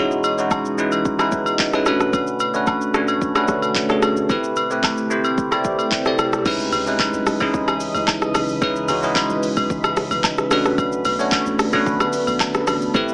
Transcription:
Already playing: B2 E3 G#3 C#4 D#4 G#4 C#5 D#5
0.00 E4 F#4
0.11 shaker
0.24 high agogo, shaker
0.38 G#3 C#4 D#4 E4 F#4, shaker
0.51 kick, high agogo, low woodblock, shaker
0.65 shaker
0.78 G#3 C#4 D#4 E4 B4, shaker
0.92 high agogo, shaker
1.05 kick, shaker
1.19 G#3 C#4 D#4 E4 B4, cross-stick, high agogo, shaker
1.32 kick, shaker
1.46 high agogo, shaker
1.59 kick, clap, shaker
1.73 G#3 C#4 D#4 E4 B4, cross-stick, shaker
1.86 D3 A3 C#4 D4 F#4 B4, cross-stick, high agogo, shaker
2.00 cross-stick, shaker
2.13 kick, high agogo, shaker
2.27 shaker
2.40 high agogo, shaker
2.54 A3 C#4 D4 F#4 B4, shaker
2.67 kick, high agogo, low woodblock, shaker
2.81 shaker
2.94 A3 C#4 D4 F#4 C#5, cross-stick, shaker
3.08 high agogo, shaker
3.22 kick, shaker
3.35 A3 C#4 D4 F#4 B4, cross-stick, high agogo, shaker
3.48 kick, cross-stick, shaker
3.62 high agogo, shaker
3.75 kick, clap, shaker
3.89 A3 C#4 D4 F#4 G#4, cross-stick, shaker
4.02 cross-stick, high agogo, shaker
4.17 shaker
4.29 C3 A3 C4 E4 G4 B4, kick, high agogo, shaker
4.44 shaker
4.56 high agogo, shaker
4.70 A3 C4 E4 G4 B4, shaker
4.83 kick, clap, high agogo, low woodblock, shaker
4.98 shaker
5.10 A3 C4 E4 G4 C5, shaker
5.24 high agogo, shaker
5.38 kick, shaker
5.51 A3 C4 E4 G4 D5, cross-stick, high agogo, shaker
5.64 kick, shaker
5.79 high agogo, shaker
5.92 kick, clap, shaker
6.05 A3 C4 E4 G4 D5, cross-stick, shaker
6.19 cross-stick, high agogo, shaker
6.33 cross-stick, shaker
6.45 C#2 C#3 E3 G#3 C#4 D#4 E4 B4 D#5, kick, crash, high agogo, shaker
6.60 shaker
6.72 C#2, open hi-hat, high agogo, shaker
6.86 G#3 C#4 D#4 E4 B4, shaker
6.99 kick, clap, high agogo, shaker
7.13 B1, shaker
7.27 cross-stick, open hi-hat, shaker
7.40 C#2 G#3 C#4 D#4 E4 G#4, kick, high agogo, shaker
7.54 C#2, kick, shaker
7.68 cross-stick, high agogo, shaker
7.80 open hi-hat, shaker
7.95 C#2, high agogo, shaker
8.07 kick, clap, low woodblock, shaker
8.22 cross-stick, shaker
8.34 B1, cross-stick, open hi-hat, high agogo, shaker
8.49 shaker
8.61 C#2 G#3 C#4 D#4 E4 B4, kick, high agogo, shaker
8.76 shaker
8.88 C#2 G#3 C#4 D#4 E4 F#4, open hi-hat, high agogo, shaker
9.02 G#3 C#4 D#4 E4 G#4, shaker
9.15 kick, clap, high agogo, shaker
9.30 G#1, shaker
9.43 open hi-hat, shaker
9.56 B1, kick, high agogo, shaker
9.70 C#2, kick, shaker
9.84 cross-stick, high agogo, shaker
9.97 cross-stick, open hi-hat, shaker
10.11 B1, high agogo, shaker
10.24 kick, clap, low woodblock, shaker
10.38 cross-stick, shaker
10.51 D3 A3 B3 C#4 D4 F#4 B4, cross-stick, open hi-hat, high agogo, shaker
10.65 cross-stick, shaker
10.78 B1, kick, high agogo, shaker
10.92 shaker
11.05 B1, open hi-hat, high agogo, shaker
11.19 A3 C#4 D4 F#4 C#5, shaker
11.32 kick, clap, high agogo, shaker
11.46 A1, shaker
11.59 cross-stick, open hi-hat, shaker
11.73 B1 A3 C#4 D4 F#4 B4, kick, high agogo, shaker
11.86 B1, kick, shaker
12.00 cross-stick, high agogo, shaker
12.13 open hi-hat, shaker
12.27 B1, high agogo, shaker
12.40 kick, clap, low woodblock, shaker
12.54 cross-stick, shaker
12.67 A1, cross-stick, open hi-hat, high agogo, shaker
12.82 shaker
12.94 A1 C3 A3 C4 E4 G4 B4, kick, high agogo, shaker
13.09 shaker

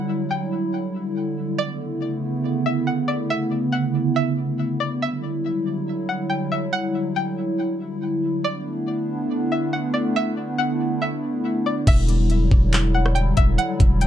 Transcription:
Already playing: D3 F#3 G3 E4 F#5
0.31 G5
1.58 C#3 A3 B3 E4 D5
2.66 E5
2.87 F#5
3.08 D5
3.30 E5
3.72 F#5
4.16 E5
4.80 D5
5.01 F#3 G3 E5
6.09 F#5
6.30 G5
6.52 E5
6.73 F#5
7.16 G5
8.44 D3 A3 B3 D4 D5
9.52 E5
9.73 F#5
9.94 D5
10.16 E5
10.58 F#5
11.02 E5
11.66 D5
11.87 E1 D3 F#3 G3 E4 E5, kick, closed hi-hat, crash
12.09 closed hi-hat
12.30 closed hi-hat
12.51 E1, kick
12.73 clap, closed hi-hat
12.94 F#5
13.06 cross-stick
13.15 G5, closed hi-hat
13.37 E1 E5, kick, closed hi-hat
13.58 F#5, closed hi-hat
13.80 E1, kick, closed hi-hat
14.01 G5, closed hi-hat

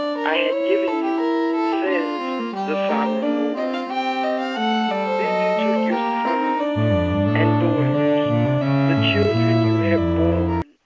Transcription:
Already playing: D4 D5
0.18 A#4
0.35 C5
0.52 E4 C#5
0.87 A4
1.04 G4
1.20 A#4
1.55 A4
1.73 G4
1.88 D4 F4
2.21 C4
2.39 A#3
2.55 G3 G4
2.73 D5
2.88 A3 A#4
3.06 C5
3.22 A#3 D4 D5
3.56 C4 F4 D#5
3.73 F5
3.89 C4 G4 G5
4.24 D#5
4.40 F5
4.57 A3 A4 F#5
4.90 G3 D5
5.08 C5
5.24 F#3 D#5
5.57 A3 D5
5.76 C5
5.92 A#3 G4 A#4
6.25 C4 F4
6.42 D#4
6.59 D4 D5
6.76 A2
6.93 F2
7.10 G2
7.27 A2 A4
7.60 A#2 C5
7.77 C3
7.94 D3 D5
8.28 A#2
8.45 C3
8.61 C#3 C#4 E5
8.97 A2
9.13 G2
9.30 A#2 E4
9.64 A2
9.82 G2
9.97 F2 D5
10.32 C5
10.49 A#4

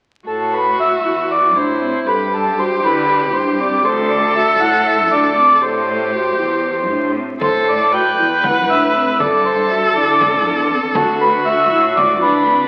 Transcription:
0.27 A2 F#4 A4
0.54 B4
0.79 F#4 E5
1.04 E2 E4
1.31 D5
1.56 A2 D4 E4 C5
1.82 C4
2.07 G2 G4 A4 B4
2.34 A4
2.58 F#4 C5
2.83 D3 E4 B4
3.33 G2 D4 C5
3.58 C4 D5
3.83 D2 A4 C5
4.09 D5
4.35 F#4 E5
4.59 A2 E4 F#5
4.86 E5
5.10 D2 D4 D5
5.36 C4
5.55 A4
5.60 A2 G4 A4 C5
6.12 F#4
6.37 E2 E4
6.89 A2 D4
7.16 C4
7.40 A2 A4 C5, frame drum
7.69 D5
7.92 F#4 B4 G5
8.17 E2 E4
8.44 F#5, frame drum
8.69 A2 D4 E5, frame drum
8.95 C4
9.20 G2 A4 D5, frame drum
9.45 C5
9.71 F#4 E5
9.95 D3 E4 D5
10.21 frame drum
10.45 E2 D4, frame drum
10.71 C4
10.95 D2 F#4 A4, frame drum
11.21 B4
11.46 F#4 E5
11.71 A2 E4
11.96 D5, frame drum
12.22 D2 D4 B4, frame drum
12.47 C4

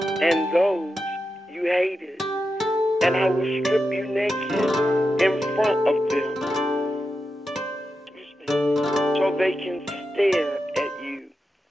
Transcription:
Already playing: G3 D5 F5
0.01 G5
0.08 G5
0.16 G5
0.31 A5
0.96 G5
2.20 G4
2.60 A4
3.01 C3 C5
3.65 D5
4.06 C5
4.29 C5
4.49 F3 G3
4.56 A3 C4
4.63 D4
4.68 F4 G4
4.74 C3 A4 C5
5.19 D5
5.42 C5
5.64 A4
6.10 C5
6.36 C4
6.41 D4 F4
6.46 G4 A4
6.54 C5 D5
7.47 D5
7.56 C5
8.48 D3 D5
8.76 C4 D4
8.83 F4 G4
8.88 A4
8.93 C5 D5
9.87 F5
10.32 D5
10.76 C5

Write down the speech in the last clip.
and those you hated, and I will strip you naked in front of them. Excuse me. So they can stare at you.